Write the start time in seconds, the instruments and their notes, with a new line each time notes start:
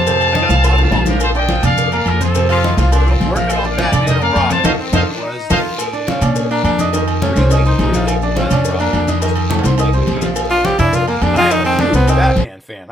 Already playing: upright bass F2, trumpet section F5 A5
0.06 upright piano C3 C4 C5, cowbell, high conga, low agogo, long guiro, maracas
0.21 cowbell, high conga, low agogo, maracas
0.35 upright piano D#3 D#4 D#5, cowbell, high conga, short guiro, maracas
0.49 upright bass C2, upright piano F3 F4 F5, cowbell, high conga, low agogo, short guiro, maracas
0.63 upright piano C4 C5 C6, cowbell, low agogo, long guiro, maracas
0.78 upright piano F3 F4 F5, high bongo, high conga, maracas
0.91 upright bass A#1, cowbell, low bongo, high conga, low timbale, low agogo, short guiro, maracas
1.06 upright piano F3 F4 F5, trumpet section G4 A#4, low bongo, high conga, short guiro, maracas
1.20 trumpet section F4 C5, cowbell, high conga, low agogo, long guiro, maracas
1.35 upright piano D4 D5 D6, trumpet section D#5 G5, high conga, maracas
1.49 upright piano F3 F4 F5, cowbell, high conga, low agogo, short guiro, maracas
1.63 upright bass F2, upright piano D4 D5 D6, trumpet section D5 F5, high conga, low conga, low agogo, short guiro, maracas
1.77 cowbell, high conga, low conga, long guiro, maracas
1.92 upright piano A#3 A#4 A#5, trumpet section D5 F5, high conga, low agogo, maracas
2.06 upright bass F2, trumpet section F4 A#4, cowbell, high conga, low agogo, short guiro, maracas
2.21 upright piano C4 C5 C6, trumpet section F4 A4, cowbell, high conga, short guiro, maracas
2.35 upright piano C3 C4 C5, cowbell, high conga, low agogo, long guiro, maracas
2.49 saxophone section F4, cowbell, high conga, low agogo, maracas
2.63 upright piano D#3 D#4 D#5, cowbell, high conga, short guiro, maracas
2.77 upright bass C2, upright piano F3 F4 F5, saxophone section F4, cowbell, high conga, low agogo, short guiro, maracas
2.91 upright piano C4 C5 C6, saxophone section D4, cowbell, high conga, low agogo, maracas
3.06 upright piano F3 F4 F5, saxophone section C4, high conga, maracas
3.20 upright bass A#1, cowbell, high conga, low agogo, short guiro, maracas
3.35 upright piano F3 F4 F5, trumpet section G4 A#4, high conga, short guiro, maracas
3.49 trumpet section F4 C5, cowbell, high conga, low agogo, long guiro, maracas
3.64 upright piano D4 D5 D6, high conga, maracas
3.71 trumpet section D5 F5
3.78 upright piano F3 F4 F5, trumpet section A#4 D5, cowbell, high conga, low agogo, short guiro, maracas
3.92 upright bass F2, upright piano D4 D5 D6, high conga, low conga, low agogo, short guiro, maracas
4.07 trumpet section A#4 D#5, cowbell, high conga, low conga, long guiro, maracas
4.21 upright piano A#3 A#4 A#5, trumpet section D5 F5, high conga, low agogo, maracas
4.36 upright bass F2, cowbell, high conga, low agogo, short guiro, maracas
4.50 upright piano C4 C5 C6, trumpet section F5 A5, cowbell, high conga, short guiro, maracas
4.63 upright bass F2, upright piano D#4 F4 A4, trumpet section C5 D#5 F5, cowbell, high conga, high timbale, long guiro, maracas
4.79 saxophone section C4
4.92 upright bass F2, upright piano D#4 F4 A4, trumpet section C5 D#5 F5, cowbell, high conga, high timbale, long guiro, maracas
5.07 saxophone section D4
5.22 saxophone section D#4
5.50 upright bass F2, upright piano D#4 F4 A4, saxophone section F4, trumpet section C5 D#5 F5, cowbell, high conga, high timbale, long guiro, maracas
5.78 cowbell, high conga, low agogo, long guiro, maracas
5.93 upright piano D4 D5 D6, high conga, maracas
6.07 upright piano F3 F4 F5, tenor saxophone C#4, cowbell, high conga, low agogo, short guiro, maracas
6.21 upright bass A#2, upright piano D4 D5 D6, high conga, low conga, low agogo, short guiro, maracas
6.35 cowbell, high conga, long guiro, maracas
6.50 upright piano A#3 A#4 A#5, tenor saxophone D4, high conga, low agogo, maracas
6.63 upright bass F2, tenor saxophone D4, cowbell, high conga, low agogo, short guiro, maracas
6.78 upright piano D#4 D#5 D#6, cowbell, high conga, short guiro, maracas
6.93 upright piano D#3 D#4 D#5, cowbell, high conga, low agogo, long guiro, maracas
7.08 cowbell, high conga, low agogo, maracas
7.22 upright piano A3 A4 A5, tenor saxophone C#4, cowbell, high conga, short guiro, maracas
7.36 upright bass C2, upright piano C4 C5 C6, cowbell, high conga, low agogo, short guiro, maracas
7.50 upright piano D#4 D#5 D#6, cowbell, high conga, low agogo, long guiro, maracas
7.65 upright piano C4 C5 C6, tenor saxophone D#4, high conga, maracas
7.79 upright bass A#1, tenor saxophone D#4, cowbell, high conga, low timbale, low agogo, short guiro, maracas
7.93 upright piano F3 F4 F5, high conga, short guiro, maracas
8.07 cowbell, high conga, low agogo, long guiro, maracas
8.22 upright piano D4 D5 D6, high conga, maracas
8.36 upright piano F3 F4 F5, tenor saxophone C#4, cowbell, high conga, low agogo, short guiro, maracas
8.50 upright bass F2, upright piano D4 D5 D6, high conga, low conga, low agogo, short guiro, maracas
8.65 cowbell, high conga, long guiro, maracas
8.79 upright piano A#3 A#4 A#5, tenor saxophone D4, high conga, low agogo, maracas
8.93 upright bass F2, tenor saxophone D4, cowbell, high conga, low agogo, short guiro, maracas
9.07 upright piano D#4 D#5 D#6, cowbell, high conga, short guiro, maracas
9.22 upright piano D#3 D#4 D#5, cowbell, high conga, low agogo, long guiro, maracas
9.36 cowbell, high conga, low agogo, maracas
9.50 upright piano A3 A4 A5, cowbell, high conga, high timbale, short guiro, maracas
9.59 high timbale
9.64 upright bass C2, upright piano C4 C5 C6, cowbell, high conga, low agogo, short guiro, maracas
9.68 high timbale
9.78 upright piano D#4 D#5 D#6, cowbell, high conga, high timbale, low agogo, long guiro, maracas
9.93 upright piano C4 C5 C6, high conga, maracas
9.97 low timbale
10.06 upright bass A#1, cowbell, high conga, low agogo, short guiro, maracas
10.16 low timbale
10.21 upright piano F3 F4 F5, high conga, short guiro, maracas
10.26 low timbale
10.35 cowbell, high conga, low agogo, long guiro, maracas
10.50 upright piano D4 D5 D6, tenor saxophone F4, high conga, maracas
10.64 upright piano F3 F4 F5, tenor saxophone G4, cowbell, high conga, low agogo, short guiro, maracas
10.78 upright bass F2, upright piano D4 D5 D6, tenor saxophone E4, high conga, low conga, low agogo, short guiro, maracas
10.93 tenor saxophone F4, cowbell, high conga, low conga, long guiro, maracas
11.08 upright piano A#3 A#4 A#5, tenor saxophone A#3, low agogo, maracas
11.21 upright bass F2, tenor saxophone D4, cowbell, high conga, low timbale, low agogo, short guiro, maracas
11.36 upright piano D#4 D#5 D#6, tenor saxophone F4, cowbell, high conga, short guiro, maracas
11.50 upright piano D#3 D#4 D#5, tenor saxophone D#4, cowbell, high conga, low agogo, long guiro, maracas
11.65 tenor saxophone C4, cowbell, high conga, low agogo, maracas
11.79 upright piano A3 A4 A5, tenor saxophone D4, cowbell, high conga, short guiro, maracas
11.92 upright bass C2, tenor saxophone B3, upright piano C4 C5 C6, cowbell, high conga, low agogo, short guiro, maracas
12.08 tenor saxophone C4, upright piano D#4 D#5 D#6, cowbell, low agogo, long guiro, maracas
12.22 upright piano C4 C5 C6, high conga, maracas
12.36 upright bass A#1, cowbell, high conga, low agogo, short guiro, maracas